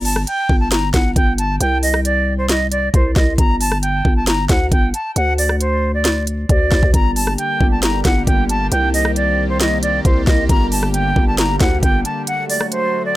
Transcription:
Already playing: G1
0.05 A5, open hi-hat
0.16 cross-stick
0.27 G5, closed hi-hat
0.49 G1, kick
0.60 A5
0.72 A#5, snare, closed hi-hat
0.94 G1 F#5, kick, snare, closed hi-hat
1.16 G1 G5, kick, closed hi-hat
1.38 A5, closed hi-hat
1.61 C2 G5, closed hi-hat
1.83 D#5, open hi-hat
1.94 cross-stick
2.05 D5, closed hi-hat
2.38 C5
2.49 D#5, snare, closed hi-hat
2.71 D5, closed hi-hat
2.94 C2 C5, kick, closed hi-hat
3.16 C2 D#5, kick, snare
3.38 G1 A#5, kick, closed hi-hat
3.61 A5, open hi-hat
3.72 cross-stick
3.82 G5, closed hi-hat
4.05 G1, kick
4.16 A5
4.27 A#5, snare, closed hi-hat
4.49 D2 F#5, kick, snare, closed hi-hat
4.72 G1 G5, kick, closed hi-hat
4.94 A5, closed hi-hat
5.16 D2 F#5, closed hi-hat
5.38 D5, open hi-hat
5.49 cross-stick
5.60 C5, closed hi-hat
5.94 D5
6.05 snare, closed hi-hat
6.27 closed hi-hat
6.49 D2 D5, kick, closed hi-hat
6.72 D2, kick, snare
6.83 D2, kick
6.94 G1 D3 G3 A#3 G4 A#5, kick, closed hi-hat
7.16 A5, open hi-hat
7.27 cross-stick
7.38 G5, closed hi-hat
7.61 G1, kick
7.71 A5
7.83 A#5, snare, closed hi-hat
8.05 G1 F#5, kick, snare, closed hi-hat
8.27 G1 G5, kick, closed hi-hat
8.49 A5, closed hi-hat
8.72 C2 D#3 C4 G4 G5, closed hi-hat
8.94 D#5, open hi-hat
9.05 cross-stick
9.16 D5, closed hi-hat
9.49 C5
9.61 D#5, snare, closed hi-hat
9.82 D5, closed hi-hat
10.05 C2 C5, kick, closed hi-hat
10.27 C2 D#5, kick, snare
10.49 G1 D3 G3 A#5, kick, closed hi-hat
10.72 A5, open hi-hat
10.83 cross-stick
10.93 G5, closed hi-hat
11.16 G1, kick
11.27 A5
11.38 A#5, snare, closed hi-hat
11.60 D2 F#5, kick, snare, closed hi-hat
11.83 G1 G5, kick, closed hi-hat
12.05 A5, closed hi-hat
12.27 F#3 A3 F#4 F#5, closed hi-hat
12.49 D5, open hi-hat
12.61 cross-stick
12.72 C5, closed hi-hat
13.05 D5

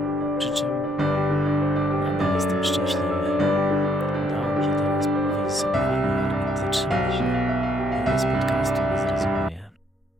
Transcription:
Already playing: G1 G2 D3 D4 G4 C5 D5
0.05 G4
0.20 D4 D5
0.36 C5
0.51 D4 D5
0.68 G4
0.84 D4 D5
0.98 G1 G2 D5
1.15 G4
1.30 D3
1.45 D4 D5
1.61 C5
1.76 D4 D5
1.91 G4
2.05 D4 D5
2.20 F#2 D5
2.35 A4
2.49 F#3
2.65 D4 D5
2.80 C5
2.95 D4 D5
3.10 A4
3.25 D4 D5
3.39 G1 G2 D5
3.55 G4
3.70 D3
3.84 D4 D5
3.99 C5
4.14 D4 D5
4.29 G4
4.42 D4 D5
4.56 D3 G4
4.71 D5
4.86 G4
5.00 D4 D5
5.15 C5
5.29 D4 D5
5.44 G4
5.59 D4 D5
5.74 C2 E5
5.89 G4
6.03 G2
6.18 E5
6.32 D5
6.47 E5
6.62 G4
6.77 E5
6.91 B1 F5
7.05 G4
7.20 B2
7.34 F5
7.49 E5
7.63 F5
7.78 G4
7.92 F5
8.06 C2 E5
8.20 G4
8.34 G2
8.49 E5
8.63 D5
8.77 E5
8.91 G4
9.06 E5
9.21 G2 G4
9.35 E5

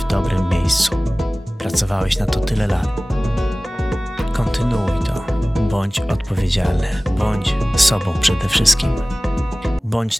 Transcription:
Already playing: E1 E4
0.10 E3 G#3 B3 E4, kick, low conga, shaker
0.24 C#5, shaker
0.37 B4, high conga, shaker
0.51 F#1 E3 G#3 B3 E4, cross-stick, high conga, shaker
0.64 kick, low conga, shaker
0.79 G#4, high conga, shaker
0.92 G#1 E3 G#3 B3 E4, cross-stick, low conga, shaker
1.06 C#5, mid tom, high conga, shaker
1.19 E3 G#3 B3 E4 B4, kick, shaker
1.34 high conga, shaker
1.47 mid tom, shaker
1.60 E3 G#3 B3 E4, cross-stick, shaker
1.73 G#4, kick, cross-stick, high conga, shaker
1.88 shaker
2.01 E1 B4, high conga, shaker
2.16 shaker
2.28 F#1 F#3 A3 C#4 F#4, kick, low conga, shaker
2.42 C#5, shaker
2.55 B4, open hi-hat, high conga
2.69 A1 F#3 A3 C#4 F#4, cross-stick, high conga, shaker
2.83 B3, kick, low conga, shaker
2.97 A4, high conga, shaker
3.10 F#1 F#3 A3 C#4 F#4, low conga, shaker
3.24 C#5, mid tom, high conga, shaker
3.37 F#3 A3 C#4 F#4 B4, kick, shaker
3.52 high conga, shaker
3.64 F#4, cross-stick, shaker
3.78 F#3 A3 C#4 F#4, kick, shaker
3.92 A4, kick, cross-stick, high conga, shaker
4.06 shaker
4.19 E1 E3 G#3 B3 E4 B4, cross-stick, clap, high conga
4.34 shaker
4.46 E3 G#3 B3 E4, kick, low conga, shaker
4.61 C#5, shaker
4.74 B4, open hi-hat, high conga
4.88 F#1 E3 G#3 B3 E4, cross-stick, high conga, shaker
5.01 kick, low conga, shaker
5.15 G#4, high conga, shaker
5.28 G#1 E3 G#3 B3 E4, cross-stick, low conga, shaker
5.42 C#5, mid tom, high conga, shaker
5.55 E3 G#3 B3 E4 B4, kick, shaker
5.70 high conga, shaker
5.83 shaker
5.97 E3 G#3 B3 E4, kick, cross-stick, shaker
6.10 G#4, kick, cross-stick, high conga, shaker
6.24 shaker
6.37 E1 B4, high conga
6.52 shaker
6.64 F#1 F#3 A3 C#4 F#4, kick, low conga, shaker
6.79 C#5, shaker
6.92 B4, open hi-hat, high conga
7.06 A1 F#3 A3 C#4 F#4, cross-stick, high conga, shaker
7.19 B3, kick, low conga, shaker
7.33 A4, high conga, shaker
7.46 F#1 F#3 A3 C#4 F#4, low conga, shaker
7.60 C#5, mid tom, high conga, shaker
7.73 F#3 A3 C#4 F#4 B4, kick, shaker
7.88 high conga, shaker
8.01 cross-stick, shaker
8.15 F#3 A3 C#4 F#4, kick, shaker
8.28 C#4 A4, kick, cross-stick, high conga, shaker
8.43 shaker
8.55 E1 E3 G#3 B3 E4 B4, cross-stick, clap, high conga
8.70 B3, shaker
8.82 E3 G#3 B3 E4, kick, low conga, shaker
8.97 C#5, shaker
9.10 B4, high conga, shaker
9.24 F#1 E3 G#3 B3 E4, cross-stick, high conga, shaker
9.37 kick, low conga, shaker
9.51 G#4, high conga, shaker
9.64 G#1 E3 G#3 B3 E4, cross-stick, low conga, shaker

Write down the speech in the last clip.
w dobrym miejscu. pracowałeś na to tyle lat. Kontynuuj to. Bądź odpowiedzialny, bądź sobą przede wszystkim. Bądź